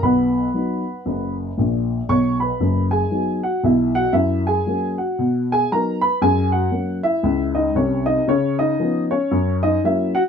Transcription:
X:1
M:4/4
L:1/8
Q:"Swing" 1/4=116
K:B
V:1 name="Upright piano"
[Bfb]6 z2 | [cc'] [Bb]2 [Gg]2 [Ff] [Ee] [Ff] | [Ee] [Gg]2 [Ff]2 [Gg] [Aa] [Bb] | [Gg] [Ff]2 [Ee]2 [Dd] [Cc] [Dd] |
[Cc] [Dd]2 [Cc]2 [Dd] [Ee] [Ff] |]
V:2 name="Upright piano" clef=bass
[B,,,B,,]2 [F,B,D]2 [F,,,F,,]2 [A,,,A,,]2 | [B,,,B,,]2 [F,,,F,,]2 [F,B,D]2 [B,,,B,,]2 | F,,2 [F,A,C]2 B,,2 [F,B,D]2 | F,,2 [F,A,C]2 C,,2 [=C,,=C,]2 |
C,2 [^E,B,C]2 F,,2 [F,A,C]2 |]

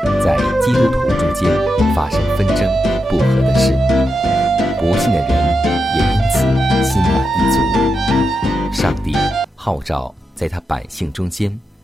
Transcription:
X:1
M:3/4
L:1/16
Q:"Swing" 1/4=171
K:Gmix
V:1 name="Violin"
z12 | z4 G2 B2 A4 | d4 e6 d2 | c2 e4 e4 f2- |
f4 e2 d2 f4 | f4 g6 f2 | e2 g4 a4 _b2- | _b4 a2 g2 b4 |
z8 g2 f2 |]
V:2 name="Accordion"
d2 d2 c2 B2 ^B4 | d8 z4 | z12 | z12 |
z12 | z12 | z12 | z12 |
z12 |]
V:3 name="Steel-string acoustic guitar"
[D,F,B,DG]2 z2 [D,F,B,DG] z3 [E,^B,D^G] z3 | [D,F,B,DG]2 z2 [D,F,B,DG] z3 [D,A,C^FA] z3 | [D,F,B,DG]2 z2 [D,F,B,DG] z3 [D,F,B,DG] z3 | [C,G,_B,EG]2 z2 [C,G,B,EG] z3 [C,G,B,EG] z3 |
[D,F,B,DG]2 z2 [D,F,B,DG] z3 [D,F,B,DG] z3 | [D,F,CDA]2 z2 [D,F,CDA] z3 [D,F,B,DG] z3 | [C,G,_B,EG]2 z2 [C,G,B,EG] z3 [C,G,B,EG] z3 | [C,G,_B,EG]2 z2 [C,G,B,EG] z3 [C,G,B,EG] z3 |
[D,F,B,DG]2 z2 [D,F,B,DG] z3 [D,F,B,DG] z3 |]
V:4 name="Upright bass" clef=bass
G,,,8 E,,,4 | G,,,8 D,,4 | G,,,12 | C,,12 |
G,,,12 | D,,8 G,,,4 | C,,12 | G,,,12 |
G,,,12 |]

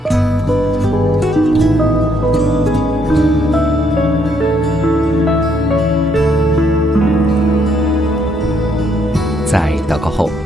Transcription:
X:1
M:4/4
L:1/8
Q:1/4=138
K:G#phr
V:1 name="Clean electric guitar"
d2 B2 G2 D2 | d2 B2 G2 D2 | e2 c2 A2 E2 | e2 c2 A2 E2 |
[G,B,D]8- | [G,B,D]8 |]
V:2 name="Analog synth pad" clef=bass
[G,,D,B,]8- | [G,,D,B,]8 | [A,,E,C]8- | [A,,E,C]8 |
[G,DB]8- | [G,DB]8 |]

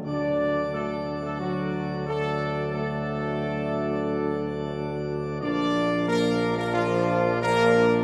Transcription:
X:1
M:4/4
L:1/16
Q:1/4=90
K:D
V:1 name="Trumpet section"
d4 A3 A F4 A4 | A12- A2 z2 | d4 _B3 B =F4 B4 |]
V:2 name="Pipe organ"
[D,F,Dd]16- | [D,F,Dd]16 | [_B,,=F,Dd]16 |]
V:3 name="Trombone section"
[F,D]16- | [F,D]16 | [=F,D]16 |]
V:4 name="French horn section"
D4 A,3 A, F,4 A,4 | A,12- A,2 z2 | D4 _B,3 B, =F,4 B,4 |]
V:5 name="Tuba" clef=bass
D,,16- | D,,16 | _B,,,16 |]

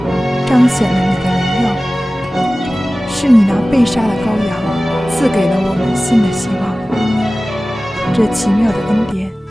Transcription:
X:1
M:4/4
L:1/16
Q:1/4=105
K:Bm
V:1 name="Violin section"
c4 f4 f4 c3 z | f2 e2 d2 c2 B4 B2 d2 | d2 B2 d2 e2 f6 z2 | f2 e2 d2 c2 B4 B4 |]
V:2 name="String section"
[CF^A]16 | [CB]8 [B,EG]8 | [B,EG]8 [B,CF]8 | [A,EF]8 [B,DF]8 |]
V:3 name="Grand piano" clef=bass
[F,,C,F,^A,F]16 | [B,,,B,,D,B,CF]8 [B,,,B,,E,B,DG]8 | [E,,E,G,B,G]8 [B,,,B,,C,F,B,F]8 | [A,,,A,,C,F,A,E]8 [B,,,B,,D,F,B,F]8 |]
V:4 name="Double bass" clef=bass
F,,,16 | B,,,8 B,,,8 | E,,8 B,,,8 | A,,,8 B,,,8 |]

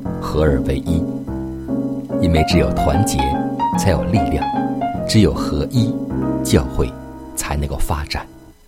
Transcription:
X:1
M:3/4
L:1/8
Q:"Swing" 1/4=148
K:Bbdor
V:1 name="Grand piano"
z6 | z4 d f | e f g a g b | a c f a g f |
e4 z2 | [C,,C,G,B,E]6- | [C,,C,G,B,E]6 |]
V:2 name="Grand piano" clef=bass
F,,,2 [C,A,B,D] z [C,A,B,D] z | C,,2 [C,A,B,D] z [C,A,B,D] z | [F,,,F,,]2 [C,A,B,D] z [C,A,B,D] z | [F,,,F,,]2 [C,A,B,D] z [C,A,B,D] z |
F,,,2 [C,A,B,D] z [C,A,B,D] z | z6 | z6 |]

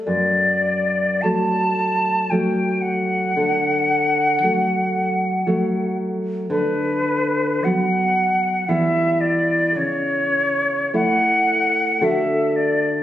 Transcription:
X:1
M:3/4
L:1/8
Q:1/4=56
K:D
V:1 name="Flute"
d2 a2 g f- | f4- f z | B2 f2 e d | c2 f2 e d |]
V:2 name="Nylon-string guitar" clef=bass
F,,2 [F,A,]2 [F,A,]2 | D,2 [F,A,]2 [F,A,]2 | D,2 [F,B,]2 [E,G,B,]2 | C,2 [A,E]2 [D,A,F]2 |]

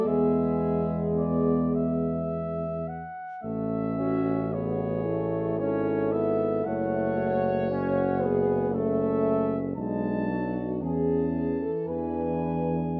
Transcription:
X:1
M:3/4
L:1/16
Q:1/4=56
K:A
V:1 name="Cornet"
e4 d2 e4 f2 | e4 c4 c2 e2 | f4 f4 e4 | a4 a4 g4 |]
V:2 name="French horn section"
G8 z4 | z2 F2 G4 A4 | c6 G2 A4 | z2 F2 G3 A B3 G |]
V:3 name="Euphonium"
B,8- B,2 z2 | C4 F2 E6 | E2 F6 C4 | D4 C4 D4 |]
V:4 name="Trombone"
G,8- G,2 z2 | A,2 C2 B,2 A,2 C2 B,2 | A,4 C2 B,2 A,4 | G,2 F,2 E,8 |]
V:5 name="Tuba" clef=bass
E,,8- E,,2 z2 | A,,,8 G,,,4 | F,,,12 | B,,,4 E,,4 E,,4 |]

